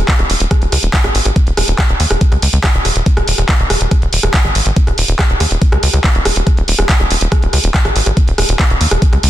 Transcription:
0.08 kick, clap, closed hi-hat
0.19 D#1, cross-stick, closed hi-hat
0.30 D#1, open hi-hat
0.40 D#1, closed hi-hat
0.51 kick, cross-stick, closed hi-hat
0.62 D#1, closed hi-hat
0.72 C#2, cross-stick, open hi-hat
0.83 D#1, closed hi-hat
0.94 kick, clap, closed hi-hat
1.04 G#1, cross-stick, closed hi-hat
1.15 G#1, open hi-hat
1.25 G#1, cross-stick, closed hi-hat
1.36 kick, closed hi-hat
1.47 D#1, closed hi-hat
1.57 D#1, cross-stick, open hi-hat
1.68 D#1, closed hi-hat
1.79 kick, cross-stick, clap, closed hi-hat
1.89 D#1, closed hi-hat
2.00 D#2, open hi-hat
2.11 D#1, cross-stick, closed hi-hat
2.21 kick, closed hi-hat
2.32 C#2, cross-stick, closed hi-hat
2.42 C#2, open hi-hat
2.53 C#2, closed hi-hat
2.64 kick, cross-stick, clap, closed hi-hat
2.74 D#1, closed hi-hat
2.85 D#1, cross-stick, open hi-hat
2.96 D#1, closed hi-hat
3.06 kick, closed hi-hat
3.17 D#1, cross-stick, closed hi-hat
3.27 D#1, open hi-hat
3.38 D#1, cross-stick, closed hi-hat
3.49 kick, clap, closed hi-hat
3.59 D#1, closed hi-hat
3.70 D#1, cross-stick, open hi-hat
3.81 D#1, closed hi-hat
3.91 kick, cross-stick, closed hi-hat
4.02 D#1, closed hi-hat
4.13 D#1, open hi-hat
4.23 D#1, cross-stick, closed hi-hat
4.34 kick, clap, closed hi-hat
4.45 G#1, cross-stick, closed hi-hat
4.55 G#1, open hi-hat
4.66 G#1, closed hi-hat
4.76 kick, closed hi-hat
4.87 D#1, cross-stick, closed hi-hat
4.98 D#1, open hi-hat
5.08 D#1, closed hi-hat
5.19 kick, cross-stick, clap, closed hi-hat
5.30 D#1, closed hi-hat
5.40 D#2, cross-stick, open hi-hat
5.51 D#1, closed hi-hat
5.62 kick, closed hi-hat
5.72 C#2, cross-stick, closed hi-hat
5.83 C#2, open hi-hat
5.93 C#2, cross-stick, closed hi-hat
6.04 kick, clap, closed hi-hat
6.15 D#1, closed hi-hat
6.25 D#1, cross-stick, open hi-hat
6.36 D#1, closed hi-hat
6.47 kick, cross-stick, closed hi-hat
6.57 D#1, closed hi-hat
6.68 D#1, open hi-hat
6.79 D#1, cross-stick, closed hi-hat
6.89 kick, clap, closed hi-hat
7.00 D#1, cross-stick, closed hi-hat
7.10 D#1, open hi-hat
7.21 D#1, closed hi-hat
7.32 kick, cross-stick, closed hi-hat
7.42 D#1, closed hi-hat
7.53 C#2, cross-stick, open hi-hat
7.64 D#1, closed hi-hat
7.74 kick, clap, closed hi-hat
7.85 G#1, cross-stick, closed hi-hat
7.96 G#1, open hi-hat
8.06 G#1, cross-stick, closed hi-hat
8.17 kick, closed hi-hat
8.28 D#1, closed hi-hat
8.38 D#1, cross-stick, open hi-hat
8.49 D#1, closed hi-hat
8.59 kick, cross-stick, clap, closed hi-hat
8.70 D#1, closed hi-hat
8.81 D#2, open hi-hat
8.91 D#1, cross-stick, closed hi-hat
9.02 kick, closed hi-hat
9.13 C#2, cross-stick, closed hi-hat
9.23 C#2, open hi-hat

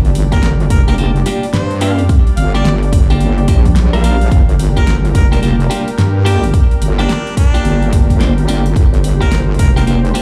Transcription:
Already playing: G1 G3 D4 G4 D5
0.05 open hi-hat
0.15 open hi-hat
0.32 A#3 D4 F4 G4 A#4, kick, open hi-hat
0.43 snare, open hi-hat
0.60 open hi-hat
0.70 F1 A#4, kick, open hi-hat
0.88 A#3 D4 F4 G4 A#4, open hi-hat
0.98 A#3 D4 F4 G4, open hi-hat
1.16 open hi-hat
1.26 A#3 D4 F4 G4, open hi-hat
1.43 open hi-hat
1.53 G2 C5, snare, open hi-hat
1.71 open hi-hat
1.81 A#3 D4 F4 G4 F5, open hi-hat
1.99 open hi-hat
2.09 kick, open hi-hat
2.27 open hi-hat
2.37 G1 F5, open hi-hat
2.54 A#3 D4 F4 G4 D5, open hi-hat
2.65 G1, snare, open hi-hat
2.70 snare
2.74 snare
2.78 snare
2.83 open hi-hat
2.93 kick, open hi-hat
3.10 A#3 D4 F4 G4, open hi-hat
3.20 open hi-hat
3.38 open hi-hat
3.48 A#1 A#3 D4 F4 G4, kick, open hi-hat
3.65 kick, open hi-hat
3.76 snare, open hi-hat
3.93 A#1 A#3 D4 F4 A#4 F5, open hi-hat
4.04 A#3 D4 F4 A#4, open hi-hat
4.21 open hi-hat
4.31 G1 A#4, kick, open hi-hat
4.49 open hi-hat
4.59 open hi-hat
4.77 A#3 D4 F4 G4 A#4, kick, open hi-hat
4.87 snare, open hi-hat
5.05 open hi-hat
5.15 F1 A#4, kick, open hi-hat
5.32 A#3 D4 F4 G4 A#4, open hi-hat
5.42 A#3 D4 F4 G4, open hi-hat
5.60 open hi-hat
5.70 A#3 D4 F4 G4, open hi-hat
5.88 open hi-hat
5.98 G2, snare, open hi-hat
6.25 A#3 D4 F4 G4, open hi-hat
6.44 open hi-hat
6.54 kick, open hi-hat
6.71 open hi-hat
6.81 G1, open hi-hat
6.99 A#3 D4 F4 G4, open hi-hat
7.09 snare, open hi-hat
7.27 open hi-hat
7.37 D4, kick, open hi-hat
7.54 A#3 D4 F4 G4, open hi-hat
7.65 G1, open hi-hat
7.82 open hi-hat
7.93 kick, open hi-hat
8.10 G1, kick, open hi-hat
8.20 A#3 D4 F4 C5, snare, open hi-hat
8.38 open hi-hat
8.48 G1 A#3 D4 F4 G4, open hi-hat
8.66 open hi-hat
8.76 G1 C5, kick, open hi-hat
8.94 open hi-hat
9.04 open hi-hat
9.21 A#3 D4 F4 G4 A#4, kick, open hi-hat
9.32 snare, open hi-hat
9.54 open hi-hat
9.59 F1 A#4, kick, open hi-hat
9.76 A#3 D4 F4 G4 A#4, open hi-hat
9.87 A#3 D4 F4 G4, open hi-hat
10.05 open hi-hat
10.14 A#3 D4 F4 G4, open hi-hat

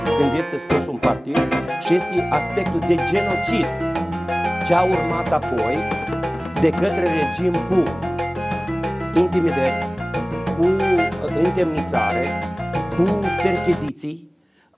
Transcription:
Already playing: E3
0.05 F1 A#3 A#4 C#5, cowbell, high conga, low timbale, low agogo, maracas
0.21 F3 F4 F5, cowbell, low agogo, maracas
0.38 F3
0.70 F2 F3 G#3 C4 F4 G#4, cowbell, low conga, high timbale, claves, maracas
1.03 C2 E3 A#3 C4 E4 G4, cowbell, low conga, high timbale, claves, maracas
1.35 C2 E3 A#3 C4 E4 G4, cowbell, low conga, high timbale, claves, maracas
1.51 C2 E3 A#3 C4 E4 G4, cowbell, low conga, high timbale, claves, maracas
1.68 F3 F4 F5 G#5, cowbell, high conga, low agogo
1.84 G#3 G#4 C5 G5, high conga, low agogo, claves
2.00 cowbell, high conga, low timbale, low agogo
2.17 A#1 F3 F4 F5, cowbell, high conga
2.33 A#3 A#4 C#5 F5, cowbell, high conga, low conga, low agogo, claves
2.50 A#3 A#4 C#5, high conga
2.65 F1, cowbell, high conga, low timbale, low agogo
2.82 F3 F4 F5, cowbell, high conga, low agogo
2.98 G5, cowbell, high conga, low agogo, claves
3.14 G#3 G#4 C5 F5, cowbell
3.30 cowbell, high conga, low timbale, low agogo
3.47 C2 E3 E4 E5, cowbell, high conga
3.63 G3 G4 A#4 E5, cowbell, high conga, low agogo, claves
3.79 E3 E4 E5, high conga
3.95 F2, cowbell, high conga, low timbale, low agogo, claves
4.11 F3 F4 F5, high conga, low agogo
4.28 F3 F4 F5 G#5, cowbell, high conga, low agogo
4.44 G#3 G#4 C5 G5, high conga, low agogo, claves
4.61 cowbell, high conga, low timbale, low agogo
4.77 A#1 F3 F4 F5, cowbell, high conga
4.92 A#3 A#4 C#5 F5, cowbell, high conga, low conga, low agogo, claves
5.09 A#3 A#4 C#5, high conga, low conga
5.25 F1, cowbell, high conga, low timbale, low agogo
5.42 F3 F4 F5, cowbell, low agogo
5.58 F5, cowbell, high bongo, high conga, low agogo, claves
5.69 high bongo
5.74 G#3 G#4 C5 G5, cowbell, high conga
5.91 cowbell, high bongo, high conga, low timbale, low agogo
6.02 high bongo
6.07 C2 E3 E4 E5, cowbell, high conga
6.12 high bongo
6.23 G3 G4 A#4, cowbell, low agogo, claves
6.34 low bongo
6.39 E2 E3 E4 E5, high conga
6.45 low bongo
6.56 F2, cowbell, low bongo, high conga, low timbale, low agogo, claves
6.72 F3 F4 F5, high conga, low agogo
6.78 low bongo
6.89 F3 F4 F5 G5, cowbell, high conga, low agogo
7.05 G#3 G#4 C5 G#5, low agogo, claves
7.21 cowbell, high conga, low timbale, low agogo
7.37 A#1 F3 F4 F5, cowbell, high conga
7.54 A#3 A#4 C#5, cowbell, high conga, low conga, low agogo, claves
7.70 A#3 A#4 C#5, high conga, low conga
7.86 F1, cowbell, high conga, low timbale, low agogo
8.02 F3 F4 F5, cowbell, high conga, low agogo
8.19 F5, cowbell, high conga, low agogo, claves
8.35 G#3 G#4 C5 G#5, cowbell, high conga
8.51 cowbell, high conga, low timbale, low agogo
8.67 C2 E3 E4 E5, cowbell, high conga
8.83 G3 G4 A#4, cowbell, high conga, low agogo, claves
9.00 E3 E4 E5, high conga
9.16 F2, cowbell, high conga, low timbale, low agogo, claves
9.32 F3 F4 F5, high conga, low agogo
9.48 F3 F4 F5 G#5, cowbell, high conga, low agogo
9.65 G#3 G#4 C5 F5, high conga, low agogo, claves
9.82 cowbell, high conga, low timbale, low agogo
9.97 A#1 F3 F4 F5, cowbell, high conga
10.14 A#3 A#4 C#5, cowbell, high conga, low conga, low agogo, claves
10.31 A#3 A#4 C#5, high conga, low conga
10.46 F1, cowbell, high conga, low timbale, low agogo
10.63 F3 F4 F5, cowbell, low agogo
10.79 G5, cowbell, high conga, low agogo, claves
10.96 G#3 G#4 C5 F5, cowbell, high conga
11.12 cowbell, high conga, low timbale, low agogo
11.28 C2 E3 E4 E5, cowbell, high conga
11.45 G3 G4 A#4, cowbell, low agogo, claves
11.61 E3 E4 E5, high conga
11.76 F2, cowbell, high conga, low timbale, low agogo, claves
11.94 F3 F4 F5 G5, high conga, low agogo
12.09 F3 F4 F5, cowbell, high conga, low agogo, maracas
12.25 G#3 G#4 C5, high conga, low agogo, claves
12.42 cowbell, high conga, low timbale, low agogo, maracas
12.57 A#1 F3 F4 F5, cowbell, maracas
12.73 A#3 A#4 C#5, cowbell, high conga, low conga, low agogo, claves, maracas
12.91 A#3 A#4 C#5, high conga, low conga, maracas
13.06 F1, cowbell, high conga, low timbale, low agogo, maracas
13.22 F3 F4 F5 G5, cowbell, high conga, low agogo, maracas
13.38 F5, cowbell, high conga, low agogo, claves, maracas
13.55 G#3 G#4 C5, cowbell, high conga, maracas
13.71 cowbell, high conga, low timbale, low agogo, maracas

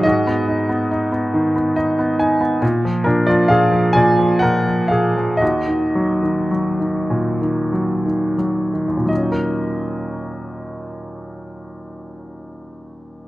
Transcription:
0.03 G#2 F#4 D#5
0.27 B3
0.48 D#4
0.69 B3
0.91 D#4
1.12 B3
1.34 D#3
1.56 B3
1.76 D#4 D#5
1.99 B3
2.19 D#4 G#5
2.41 B3
2.62 A#2
2.85 F3
3.04 A#2 D4 A#4
3.27 F3 F4 D5
3.48 A#2 G#4 F5
3.71 F3
3.93 A#2 D5 G#5
4.19 F3
4.39 A#2 A#4 F#5
4.66 F3
4.88 A#2 G#4 F5
5.16 F3
5.37 D#5
5.41 D#2 F#4
5.68 D#3
5.95 F#3
6.23 D#3
6.51 F#3
6.80 D#3
7.10 A#2
7.42 D#3
7.73 F#3
8.06 D#3
8.38 F#3
8.73 D#3
8.88 D#2
8.97 A#2
9.06 F#3 D#5
9.14 C#4
9.23 D#4
9.32 A#4

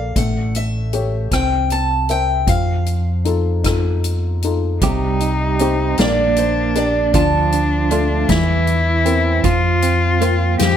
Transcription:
Already playing: A#1 A#3 A4 A#4 D5 F5
0.16 A1 A3 F#5, kick, closed hi-hat
0.55 E5, closed hi-hat
0.93 G4 A4 C#5, closed hi-hat
1.31 C2 C4 G5, kick, cross-stick, closed hi-hat
1.70 A5, closed hi-hat
2.09 A#4 C5 E5 G5, closed hi-hat
2.47 F2 F3 F5, kick, closed hi-hat
2.86 closed hi-hat
3.25 D#4 F4 A4, closed hi-hat
3.64 D#4 F4 A4, kick, cross-stick, closed hi-hat
4.04 closed hi-hat
4.42 D#4 F4 A4, closed hi-hat
4.81 C2 C3 G3 D#4 G4, kick, closed hi-hat
5.20 D#4, closed hi-hat
5.59 C4 D#4 G4 C5, closed hi-hat
5.98 A#1 A#3 D4 D5, snare, closed hi-hat
6.36 C5, closed hi-hat
6.75 D4 G4 A#4 D5, closed hi-hat
7.14 D2 D3 F3 D4 F4 A5, kick, closed hi-hat
7.52 D4, closed hi-hat
7.91 A3 D4 F4 A4, closed hi-hat
8.28 E2 E3 E4, kick, snare, closed hi-hat
8.67 closed hi-hat
9.05 C4 E4 A#4, closed hi-hat
9.43 F2 F3 F4, kick, closed hi-hat
9.82 C4, closed hi-hat
10.20 A#3 C4 F4 A#4, closed hi-hat
10.59 F2 F3 G4 G5, snare, closed hi-hat

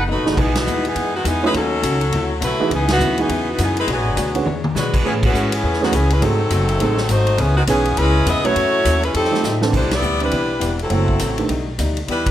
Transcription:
Already playing: F#1
0.07 B2 F#3 A3 D#4 F#4 B4
0.17 A1
0.25 F#1 E2 F#3 G#3 B3 D#4, snare
0.36 B1 E3 G#3 B3 D#4 G#4, kick, crash
0.55 E3 B3 D#4 F#4, snare, ride
0.66 D#2 E3 G#3 B3 D#4, hi-hat pedal
0.85 E3 B3 D#4 G#4, ride
0.94 F#2 E3 G#3 B3 D#4, kick, ride
1.15 D#3 G#3 B3 F#4
1.24 E2 E3 G#3 B3 D#4 G#4, kick, hi-hat pedal, ride
1.43 F#3 G#3 A3 C#4 D#4 E4 F4 B4
1.53 D#2 D#3 F#3 A3 C#4 D#4 F#4 A4, kick, ride
1.82 C#2 D#3 A3 C#4 F#4, kick, hi-hat pedal, ride
2.01 ride
2.12 D2 D3 F#3 C4 E4, kick, ride
2.41 B1 D3 F#3 A3 C4 E4 F#4 B4, kick, hi-hat pedal, ride
2.59 E3 G#3 B3 D#4 F#4, muted upright bass stroke
2.70 C#2 C#3 F#3 B3 E4 G#4, kick, ride
2.74 E3 B3 D#4
2.88 E3 B3 D#4 F#4, snare, ride
2.99 D#2 C#3 F#3 B3 E4, hi-hat pedal
3.18 E3 G#3 B3 D#4 F#4 G#4, ride
3.28 E2 C#3 F#3 B3 E4, kick, ride
3.50 E3 B3 D#4 F#4
3.58 F#2 C#3 F#3 B3 E4, kick, hi-hat pedal, ride
3.62 E3 B3 D#4 G#4
3.77 G#3 D#4 E4 B4, ride
3.86 B1 B2 A3 D4 F#4, kick, ride
3.92 F#3 B3 D4 G#4
3.97 A1
4.06 F#1
4.15 D2 B2 A3 D4 F#4, kick, hi-hat pedal, ride
4.35 D3 G#3 B3 C#4 F#4, ride
4.45 E2 E3 D4 G#4 C#5, mid tom
4.64 mid tom
4.75 B2 E3 G#3 D4 F#4 G#4 B4 C#5, snare, hi-hat pedal
4.94 kick, crash
5.03 A2 E3 A3 B3 C#4 G#4 B4, kick
5.23 E3 B3 C#4 F#4, kick, crash
5.33 G#2 A3 C#4 G#4 B4, hi-hat pedal
5.52 E3 B3 C#4 G#4, ride
5.63 E2 A3 C#4 G#4 B4, kick
5.73 snare
5.80 D#3 E3 G#3 A3 B3 C#4 F#4 G#4, snare
5.92 C#2 E3 A3 B3 C#4 G#4 B4, kick, hi-hat pedal, ride
6.10 G#3 C#4 E4 B4, ride
6.21 G#1 G#2 F#3 A3 C4 D#4 G#4 A4, kick, ride
6.50 F#1 G#2 F#3 A3 C4, kick, hi-hat pedal, ride
6.69 ride
6.80 A1 G#2 F#3 A3 C4 D#4 G#4, kick, ride
6.97 snare
7.08 G#1 G#2 F#3 A3 C4 D#4 F#4 C5, kick, hi-hat pedal, ride
7.27 ride
7.37 C#2 C#3 E3 G#3 B3 C#4 E4 G#4, kick, ride
7.56 D#3 G#3 B3 F#4
7.67 B1 C#3 E3 G#3 B3 C#4 D#4 E4 G#4, kick, hi-hat pedal, ride
7.85 ride
7.96 C#2 C#3 G#3 B3 C#4 E4 B4, kick, ride
8.26 E2 C#3 G#3 B3 E4 G#4 D#5, kick, hi-hat pedal, ride
8.35 C#2
8.44 B1 F#3 A3 C#4 E4 F#4 B4 C#5, ride
8.56 F#2 E3 A3 C#4, kick, ride
8.85 D#2 F#2 E3 A3 C#4, kick, hi-hat pedal, ride
9.03 G#3 C#4 E4 B4, ride
9.14 F2 F3 G3 A3 C4 D#4 G4 A4, kick, ride
9.24 snare
9.31 F3 A3 C4 D#4 G4, snare
9.44 A2 F3 A3 D#4 G4, snare, hi-hat pedal
9.61 E3 B3 C4 D4 A4, snare
9.73 C2 C3 E3 G3 B3 D4 E4 C5, kick, crash
9.91 B3 E4 G4 D5, snare, ride
10.02 D2 C3 E3 B3 D4, hi-hat pedal
10.20 E3 G3 B3 C4 D4 E4 G4 B4, ride
10.31 B1 C3 E3 B3 D4, kick, ride
10.59 E1 C3 E3 B3 D4, kick, hi-hat pedal, ride
10.79 F#3 C4 E4 A4, ride
10.90 F#1 F#2 E3 F#3 A3 C4 E4 F#4, kick, ride
11.08 kick
11.19 A1 F#2 E3 A3 C4, kick, hi-hat pedal, ride
11.38 D#3 A3 B3 D4 G4, ride
11.48 B1 B2 G3 A3 D#4, kick, ride
11.78 D2 B2 G3 A3 D#4, kick, hi-hat pedal, ride
11.97 ride
12.07 E2 E3 G3 B3 D4 E4 G4 B4, kick, ride
12.26 kick, ride

